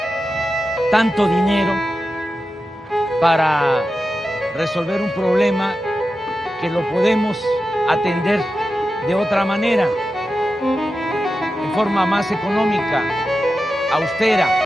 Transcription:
0.03 E5
0.77 B4
0.95 A4
1.13 G#4
1.50 E4
2.90 G#4
3.10 B4
3.24 A4
3.59 B4
3.75 C#5
3.90 D#5
4.24 E5
4.41 C#5
4.56 D#5
4.89 C#5
5.21 B4
5.53 A4
5.85 G#4
6.00 B4
6.16 A4
6.45 F#4
6.62 A4
6.79 G#4
6.94 B4
7.09 A4
7.43 B4
7.59 A4
7.73 G#4
8.07 E4
8.24 G#4
8.39 F#4
8.56 A4
8.72 G#4
8.89 A4
9.02 B4
9.20 D#5
9.34 C#5
9.66 B4
9.98 A4
10.15 F#4
10.29 G#4
10.62 C4
10.78 D#4
10.94 E4
11.11 G#4
11.24 F#4
11.42 E4
11.57 D#4
11.74 F#4
11.87 E4
12.18 F#4
12.33 A4
12.49 G#4
12.79 E4
13.10 A4
13.27 C#5
13.43 B4
13.57 D5
13.70 C#5
13.88 D5
14.02 E5
14.29 F#4 F#5
14.61 D#5

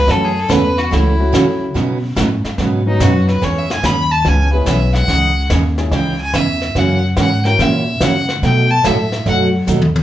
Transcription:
Already playing: B4
0.07 F#2 C#3 E3 A3 C#4 F#4 A4, brush sweep, kick, snare
0.25 G#4
0.39 A4
0.49 E2 C#3 E3 A3 C#4 F#4 B4, kick, snare, hi-hat pedal
0.78 F#4, snare
0.91 C#2 C#3 E3 A3 C#4 E4 F#4, brush sweep, kick, snare
1.19 F#3 A3 C#4 E4 F#4
1.32 C#3 E3 A3 C#4 F#4, kick, snare, hi-hat pedal
1.74 B2 C#3 F#3 B3 D#4 B4, brush sweep, kick, snare
2.16 A2 B2 C#3 F#3 B3 D#4 B4, kick, snare, hi-hat pedal
2.44 muted upright bass stroke, snare
2.58 G#2 B2 C#3 F#3 B3 D#4 B4, brush sweep, kick, snare
2.86 F#3 B3 C#4 D#4 F#4
3.00 F#2 B2 C#3 F#3 B3 D#4 F#4 B4, kick, snare, hi-hat pedal
3.28 B4, snare
3.42 E2 E3 B3 C#4 G#4 C#5, brush sweep, kick, snare
3.58 E5
3.70 G#5, snare
3.83 D#2 E3 B3 C#4 G#4 B5, kick, snare, hi-hat pedal
4.12 A5
4.24 C#2 E3 B3 C#4 G#4 G#5, brush sweep, kick, snare
4.53 G#3 B3 C#4 E4 G#4 B4
4.66 B1 E3 B3 C#4 G#4 E5, kick, snare, hi-hat pedal
4.94 F#5, snare
5.07 C#2 C#3 E3 D#4 G#4, brush sweep, kick, snare
5.50 D#2 C#3 E3 D#4 G#4, kick, snare, hi-hat pedal
5.78 G#3 C#4 D#4 E4 G#4, snare
5.91 C#2 C#3 E3 D#4 G#4 G5, brush sweep, kick, snare
6.21 G#5
6.33 E2 C#3 E3 D#4 G#4 E5, kick, snare, hi-hat pedal
6.61 snare
6.75 F#2 C#3 E3 A#3 C#4 F#4 F#5, brush sweep, kick, snare
7.17 G#2 C#3 E3 A#3 C#4 F#4 F#5, kick, snare, hi-hat pedal
7.45 A#3 C#4 E4 F#4 A#4 G5, snare
7.59 A#2 C#3 E3 A#3 C#4 F#4 E5, brush sweep, kick, snare
8.00 C#3 E3 A#3 C#4 F#4 F#5, kick, snare, hi-hat pedal
8.29 snare
8.42 B2 F#3 A3 D#4 F#4 G5, brush sweep, kick, snare
8.70 A5
8.84 A2 B2 F#3 A3 D#4 F#4 E5, kick, snare, hi-hat pedal
9.12 snare
9.26 F#2 B2 F#3 A3 D#4 F#4 F#5, brush sweep, kick, snare
9.67 D#2 B2 F#3 A3 D#4 F#4, hi-hat pedal
9.82 high tom
9.96 high tom

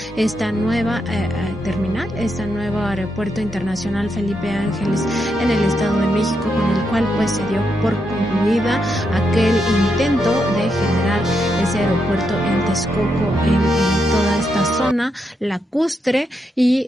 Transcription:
Already playing: G#2 D#3 D#4 B4
0.00 G#1 G#2 D#4 G#4 B4 G#5
0.18 D#4
0.25 D#4 B4 G#5
0.34 B4
0.50 F1 F2 F4 C5 G#5
0.69 G#4
0.77 F4 C5 G#5
0.87 C5
1.04 F1 F2 G#4 C5 G#5
1.08 F4
1.22 F4
1.31 F4 C5 G#5
1.40 C5
1.57 F1 F2 C3 F4 C5 G#5
1.76 G#4
1.84 F4 C5 G#5
1.94 C5
2.10 F1 F2 F4 G#4 C5 G#5
2.30 F4
2.37 F4 C5 G#5
2.49 C5
2.65 F1 F2 F4 D5 A#5
2.84 A#4
2.92 F4 D5 A#5
3.02 D5
3.19 F1 F2 F4 A#4 D5 A#5
3.38 F4
3.46 F4 D5 A#5
3.57 D5
3.75 F1 F2 F3 F4 D5 A#5
3.94 A#4
4.02 F4 D5 A#5
4.12 D5
4.30 F1 F2 D4 F4 A#4 D5 F5 A#5
4.47 F4
4.56 F4 D5 A#5
4.65 D#3 D5
4.70 F4 A4 G5 A5
4.74 A#4
4.82 D#2 D#3 A#3 D#4 G4 A#4 A#5, tam-tam
4.86 A#3
4.97 G3 G4
5.08 A#3 D#4
5.23 G3 G4
5.36 D#2 A#3 D#4
5.49 G3 G4
5.63 A#3 D#4
5.77 G3 G4
5.90 D#2 A#3 D#4 A#4 D#5 D#6
6.04 G3 G4
6.18 A#3 D#4
6.30 G3 G4 A#4 D5 D6
6.43 D#2 A#3 D#4 G#4 C5 C6
6.59 G3 G4
6.72 A#3 D#4
6.79 G#2
6.84 D#3 G3 G4 A#4 A#5
6.88 G#3
6.93 G#1 B4
6.97 G#2 G#3 B3 D#4 G#4 B4 B5
7.12 G#3 B3
7.24 B3 D#4
7.36 G#3 B3 G4 A#4 A#5
7.49 G#1 G#2 B3 D#4 G#4 G#5
7.66 G#3 B3
7.79 B3 D#4
7.90 B3 D#4 G4 G5
7.94 G#3
8.03 G#1 G#2 B3 D#4 G#4 G#5
8.19 G#3 B3
8.32 B3 D#4
8.46 G#3 B3
8.55 G#1 G#2 D4 F4 F5
8.60 B3 D#4
8.73 G#3 B3
8.86 B3 D#4
8.91 F2 F4
8.96 G#3 D#4 G4 G5
9.00 B3 G4
9.05 C5
9.09 F1 F2 C3 F3 F4 G#4 G#5
9.14 F3
9.26 G#3 G#4
9.39 F3 F4
9.52 G#3 G#4
9.63 F1 F2 F3 F4
9.79 G#3 G#4
9.92 F3 F4
10.04 G#3 G#4
10.15 F1 F2 F3 F4 A#4 D5 D6
10.30 G#3 G#4
10.43 F3 F4
10.55 G#3 G#4 C5 C6
10.67 F1 F2 F4 G4 A#4 A#5
10.72 F3
10.84 G#3 G#4
10.98 F3 F4
11.04 F2 G#4
11.08 G#3 F4 G#4 D5 G#5
11.13 F4
11.17 A#4
11.22 F1 F2 A#2 D3 D4 F4 A#4 A#5
11.36 F3 F4
11.49 D3 D4
11.61 F3 F4 G#4 G#5
11.75 F1 F2 D3 D4 D#4 G4 G5
11.90 F3 F4
12.02 D3 D4
12.14 F3 D4 F4 F5
12.27 F1 F2 D3 D4 F4 F5
12.43 F3 F4
12.55 D3 D4
12.69 F3 F4
12.81 F1 F2 D3 D4
12.95 F3 F4
13.09 D3 D4
13.15 D#3
13.21 F3 F4 G5
13.29 G4 A#4
13.33 D#2 D#3 A#3 D#4 G4 A#4 A#5
13.48 G3 G4
13.61 A#3 D#4
13.74 G3 G4
13.87 D#2 A#3 D#4
14.01 G3 G4
14.15 A#3 D#4
14.27 G3 G4
14.39 D#2 A#3 D#4 A#4 D#5 D#6
14.54 G3 G4
14.67 A#3 D#4
14.80 G3 G4 A#4 D5 D6

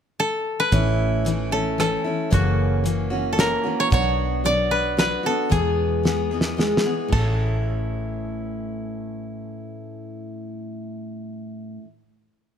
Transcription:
0.20 A4
0.60 B4
0.72 A1 A2 E3 A3 C#4 E4, kick, closed hi-hat
1.25 E3 A3 C#4 E4, closed hi-hat
1.51 A3 C#4 E4 A4
1.78 E3 A3 C#4 E4 A4, cross-stick, closed hi-hat
2.04 A3 C#4 E4
2.30 F#1 F#2 C#3 E3 A#3 C#4 F#4, kick, closed hi-hat
2.84 E3 A#3 C#4 F#4, closed hi-hat
3.10 E3 A#3 C#4 F#4
3.33 E3 A4
3.38 A#3 C#4 F#4 A#4, snare, closed hi-hat
3.64 E3 A#3 C#4 F#4
3.80 C#5
3.90 B1 B2 F#3 B3 D4 F#4 C#5, kick, closed hi-hat
4.44 F#3 B3 D4 F#4 D5, closed hi-hat
4.71 B4
4.97 F#3 B3 D4 F#4 B4, snare, closed hi-hat
5.23 B3 D4 F#4 A4
5.50 E2 B2 E3 G#3 B3 G#4, kick, closed hi-hat
6.03 E3 G#3 B3 G#4, snare
6.31 E3 G#3 B3 G#4
6.41 snare
6.57 E3 G#3 B3 G#4, snare
6.77 snare
6.84 E3 G#3 B3 G#4
7.08 A2 E3
7.12 A1 A3 A4, kick, floor tom, crash
7.18 C#4 E4

